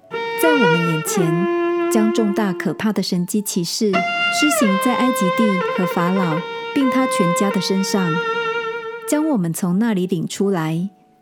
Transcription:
0.13 1.03 A#4 medium
1.07 2.61 F4 medium
3.94 4.65 F5 medium
4.64 5.62 C5 medium
5.60 5.69 A#4 medium
5.68 5.77 C5 medium
5.75 5.84 A#4 medium
5.83 5.92 C5 medium
5.91 6.00 A#4 medium
5.99 6.08 C5 medium
6.07 6.18 A#4 medium
6.16 6.24 C5 medium
6.23 6.33 A#4 medium
6.31 6.38 C5 medium
6.37 6.82 A#4 medium
6.83 7.52 C5 medium
7.51 9.23 A#4 medium

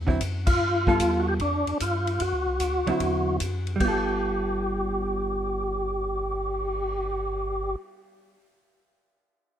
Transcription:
0.00 0.19 E2 medium
0.07 0.19 D3 medium
0.07 0.20 F#3 medium
0.07 0.20 C4 medium
0.07 0.20 E4 medium
0.07 kick medium
0.21 0.60 F#2 medium
0.21 kick soft
0.21 hi-hat pedal medium
0.21 ride medium
0.47 1.22 F4 loud
0.47 kick medium
0.47 crash medium
0.60 0.99 G2 medium
0.87 1.38 G3 medium
0.87 1.38 B3 medium
0.87 1.38 F4 medium
0.87 1.38 A4 medium
0.87 kick medium
0.99 1.39 E2 medium
0.99 kick soft
0.99 hi-hat pedal medium
0.99 ride medium
1.20 1.27 F#4 medium
1.28 1.34 G4 loud
1.39 1.65 F2 medium
1.39 1.78 D4 loud
1.39 kick soft
1.39 ride medium
1.66 1.73 F2 soft
1.66 ride medium
1.80 2.19 G2 medium
1.80 2.22 F4 medium
1.80 kick soft
1.80 hi-hat pedal medium
1.80 ride medium
2.07 ride soft
2.20 2.33 F#2 medium
2.20 3.37 F#4 loud
2.20 kick soft
2.20 ride medium
2.32 2.46 D2 medium
2.46 2.59 C2 medium
2.60 2.84 D2 medium
2.60 kick soft
2.60 hi-hat pedal medium
2.60 ride medium
2.85 2.92 D2 soft
2.85 3.38 D3 medium
2.85 3.37 F#3 medium
2.85 3.38 C4 medium
2.85 3.38 E4 medium
2.85 ride soft
3.00 3.39 E2 medium
3.00 kick soft
3.00 ride medium
3.40 3.79 F#2 medium
3.40 kick soft
3.40 hi-hat pedal medium
3.40 ride medium
3.67 ride soft
3.76 8.35 G3 medium
3.80 7.75 G1 medium
3.80 8.40 B3 medium
3.80 7.75 G4 medium
3.80 kick medium
3.80 crash medium
3.85 8.44 F4 medium
3.85 8.47 A4 medium
4.07 cymbal swell soft

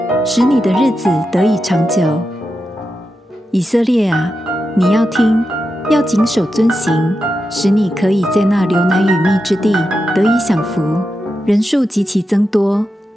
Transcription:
0.09 0.41 B1 medium
0.09 0.40 B4 medium
0.09 0.42 D#5 medium
0.40 0.72 D#3 soft
0.40 0.72 A#3 soft
0.40 0.72 F#4 soft
0.40 0.72 F#5 medium
0.40 0.74 B5 medium
0.74 1.04 D#3 soft
0.74 1.04 A#3 soft
0.74 1.04 F#4 soft
0.74 1.04 F#5 medium
0.74 1.06 A#5 medium
1.05 1.38 F#2 medium
1.05 1.36 F5 medium
1.05 1.38 G#5 medium
1.37 1.69 A#3 soft
1.37 1.70 F#4 soft
1.37 1.70 D#5 medium
1.37 1.72 F#5 medium
1.71 2.03 D#3 soft
1.71 2.04 A#3 soft
1.71 2.04 F#4 soft
1.71 1.89 C#5 medium
1.71 1.89 F5 medium
1.89 2.05 B4 medium
1.89 2.06 D#5 medium
2.05 2.31 A#2 soft
2.05 2.34 A#3 soft
2.05 3.75 A#4 soft
2.05 3.78 D5 medium
2.41 2.66 F2 soft
2.77 3.01 A#1 soft
4.12 4.47 D#2 medium
4.12 4.45 F#5 medium
4.12 4.47 F#6 medium
4.46 4.79 D#3 soft
4.46 4.80 A#3 soft
4.46 4.80 A#4 soft
4.46 4.81 F5 medium
4.46 4.82 F6 medium
4.82 5.14 D#3 soft
4.82 5.14 A#3 soft
4.82 5.14 A#4 soft
4.82 5.15 D#5 medium
4.82 5.17 D#6 medium
5.15 5.50 D#2 medium
5.15 5.48 F#5 medium
5.15 5.50 F#6 medium
5.50 5.83 D#3 soft
5.50 5.83 A#3 soft
5.50 5.83 A#4 soft
5.50 5.83 F5 medium
5.50 5.85 F6 medium
5.85 6.17 D#3 soft
5.85 6.17 A#3 soft
5.85 6.17 A#4 medium
5.85 6.18 D#5 medium
5.85 6.20 D#6 medium
6.18 6.53 A#1 medium
6.18 6.67 D5 medium
6.18 6.70 D6 medium
6.54 6.85 D3 soft
6.54 6.85 A#3 soft
6.54 6.86 G#4 soft
6.70 6.87 F#5 medium
6.70 6.88 F#6 medium
6.87 7.19 D3 soft
6.87 7.19 A#3 soft
6.87 7.20 G#4 soft
6.87 7.20 G#5 medium
6.87 7.22 G#6 medium
7.21 7.55 A#1 medium
7.21 8.20 F5 medium
7.21 8.24 F6 medium
7.56 7.87 D3 soft
7.56 7.87 A#3 soft
7.56 7.87 G#4 soft
7.91 8.21 D3 soft
7.91 8.21 A#3 soft
7.91 8.21 G#4 soft
8.23 8.56 B1 medium
8.23 8.71 D#5 medium
8.23 8.74 D#6 medium
8.58 8.89 D#3 soft
8.58 8.89 F#3 soft
8.58 8.89 F#4 soft
8.74 8.91 F5 medium
8.74 8.91 F6 medium
8.91 9.23 D#3 soft
8.91 9.23 F#3 soft
8.91 9.23 F#4 soft
8.91 9.08 F#5 medium
8.91 9.09 F#6 medium
9.08 9.25 A#5 medium
9.08 9.25 A#6 medium
9.25 9.58 B1 medium
9.25 9.72 G#5 medium
9.25 9.75 G#6 medium
9.59 9.89 D#3 soft
9.59 9.90 F#3 soft
9.59 9.90 F#4 soft
9.74 9.91 F#5 medium
9.74 9.92 F#6 medium
9.91 10.23 D#3 soft
9.91 10.23 F#3 soft
9.91 10.23 F#4 soft
9.91 10.08 G#5 medium
9.91 10.09 G#6 loud
10.08 10.24 F#5 medium
10.08 10.25 F#6 medium
10.25 10.58 D2 medium
10.25 10.57 F5 medium
10.25 10.58 F6 medium
10.57 10.89 F3 soft
10.57 10.89 A#3 soft
10.57 10.89 F4 soft
10.57 11.50 D5 medium
10.57 11.50 D6 medium
10.92 11.22 F3 soft
10.92 11.22 A#3 soft
10.92 11.23 F4 medium
11.26 11.50 D2 medium

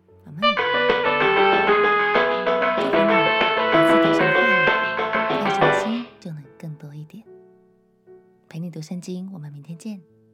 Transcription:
0.42 0.49 D5 loud
0.57 1.01 G1 medium
0.57 1.06 B4 loud
0.57 high bongo medium
0.57 high conga soft
0.57 high timbale medium
0.57 long guiro medium
0.57 maracas medium
0.73 0.99 B3 medium
0.73 0.99 B4 medium
0.73 1.00 D5 medium
0.73 high conga soft
0.73 maracas soft
0.89 high bongo medium
0.89 high conga loud
0.89 high timbale medium
0.89 low timbale medium
0.89 short guiro medium
0.89 maracas medium
1.04 1.49 D2 medium
1.04 1.18 B3 medium
1.04 1.70 A4 medium
1.04 1.18 B4 medium
1.04 1.18 D5 medium
1.04 high bongo soft
1.04 short guiro medium
1.20 1.34 G3 medium
1.20 1.34 G4 medium
1.20 1.34 G5 medium
1.20 high bongo medium
1.20 high conga soft
1.20 low conga medium
1.20 high timbale medium
1.20 long guiro medium
1.20 maracas medium
1.36 1.62 G3 medium
1.36 1.62 G4 medium
1.36 1.62 G5 medium
1.36 high bongo soft
1.36 high conga soft
1.36 high timbale medium
1.36 maracas soft
1.52 2.25 E2 medium
1.52 high bongo soft
1.52 low bongo medium
1.52 high conga medium
1.52 low timbale medium
1.52 short guiro medium
1.52 maracas medium
1.67 1.80 G#3 medium
1.67 1.81 G#4 medium
1.67 2.63 G#4 medium
1.67 1.81 G#5 medium
1.67 high conga medium
1.67 high timbale medium
1.67 short guiro medium
1.67 maracas soft
1.83 2.09 G#3 medium
1.83 2.09 G#4 medium
1.83 2.10 G#5 medium
1.83 high bongo medium
1.83 high conga soft
1.83 long guiro medium
1.83 maracas medium
1.99 high conga soft
1.99 high timbale medium
1.99 maracas soft
2.14 2.41 B3 medium
2.14 2.41 B4 medium
2.14 2.41 E5 medium
2.14 high bongo medium
2.14 high conga loud
2.14 high timbale medium
2.14 low timbale medium
2.14 short guiro medium
2.14 maracas medium
2.30 2.75 B1 medium
2.30 high bongo soft
2.30 high conga soft
2.30 short guiro medium
2.30 maracas soft
2.46 2.59 B3 medium
2.46 2.59 B4 medium
2.46 2.59 E5 medium
2.46 high bongo medium
2.46 high conga soft
2.46 high timbale medium
2.46 long guiro medium
2.46 maracas medium
2.61 2.87 B3 medium
2.61 2.88 B4 medium
2.61 2.88 E5 medium
2.61 high bongo soft
2.61 high conga soft
2.61 high timbale medium
2.61 maracas soft
2.77 3.51 A1 medium
2.77 high bongo soft
2.77 low bongo medium
2.77 high conga medium
2.77 low timbale medium
2.77 short guiro medium
2.77 maracas medium
2.93 3.19 E3 medium
2.93 3.19 E4 medium
2.93 3.01 B4 medium
2.93 3.19 E5 medium
2.93 high conga medium
2.93 high timbale medium
2.93 short guiro medium
2.93 maracas soft
3.08 3.54 A4 loud
3.08 high bongo medium
3.08 high conga soft
3.08 high timbale medium
3.08 long guiro medium
3.08 maracas medium
3.25 3.51 A3 medium
3.25 3.51 A4 medium
3.25 3.51 C5 medium
3.25 high conga soft
3.25 maracas soft
3.41 high bongo medium
3.41 high conga loud
3.41 high timbale medium
3.41 low timbale medium
3.41 short guiro medium
3.41 maracas medium
3.56 4.01 A2 medium
3.56 3.69 A3 medium
3.56 3.69 A4 medium
3.56 4.17 B4 loud
3.56 3.70 C5 medium
3.56 high bongo soft
3.56 short guiro medium
3.56 maracas soft
3.72 3.86 E3 medium
3.72 3.86 E4 medium
3.72 3.86 E5 medium
3.72 high bongo medium
3.72 high conga soft
3.72 low conga medium
3.72 high timbale medium
3.72 long guiro medium
3.72 maracas medium
3.88 4.15 E3 medium
3.88 4.14 E4 medium
3.88 4.15 E5 medium
3.88 high bongo soft
3.88 high conga soft
3.88 low conga medium
3.88 high timbale medium
3.88 maracas soft
4.03 4.77 D2 medium
4.03 high bongo soft
4.03 low bongo medium
4.03 high conga medium
4.03 low timbale medium
4.03 short guiro medium
4.03 maracas medium
4.19 4.33 F#3 medium
4.19 4.33 F#4 medium
4.19 5.11 C5 loud
4.19 4.33 F#5 medium
4.19 high conga medium
4.19 high timbale medium
4.19 short guiro medium
4.35 4.61 F#3 medium
4.35 4.61 F#4 medium
4.35 4.61 F#5 medium
4.35 high bongo medium
4.35 high conga soft
4.35 long guiro medium
4.35 maracas medium
4.51 high conga soft
4.51 high timbale medium
4.51 maracas soft
4.66 4.92 A3 medium
4.66 4.93 A4 medium
4.66 4.93 C5 medium
4.66 high bongo medium
4.66 high conga loud
4.66 high timbale medium
4.66 low timbale medium
4.66 short guiro medium
4.66 maracas medium
4.82 5.26 A1 medium
4.82 high bongo soft
4.82 high conga soft
4.82 short guiro medium
4.82 maracas soft
4.97 5.11 A3 medium
4.97 5.11 A4 medium
4.97 5.11 C5 medium
4.97 high bongo medium
4.97 high conga soft
4.97 high timbale medium
4.97 long guiro medium
4.97 maracas medium
5.13 5.40 A3 medium
5.13 5.40 A4 medium
5.13 5.40 C5 medium
5.13 high bongo soft
5.13 high conga medium
5.13 high timbale medium
5.13 maracas soft
5.29 5.58 G1 medium
5.29 high bongo soft
5.29 low bongo medium
5.29 low conga medium
5.29 low timbale medium
5.29 short guiro medium
5.29 maracas medium
5.45 5.58 G3 medium
5.45 5.58 G4 medium
5.45 5.59 G5 medium
5.45 low conga medium
5.45 high timbale medium
5.45 short guiro medium
5.45 maracas soft
5.61 5.76 G1 medium
5.61 5.76 G3 medium
5.61 5.76 D4 medium
5.61 5.76 F#4 medium
5.61 5.77 G4 medium
5.61 5.77 B4 medium
5.61 5.76 D5 loud
5.61 low bongo loud
5.61 low conga medium
5.61 low timbale loud
5.61 long guiro loud
5.61 maracas loud

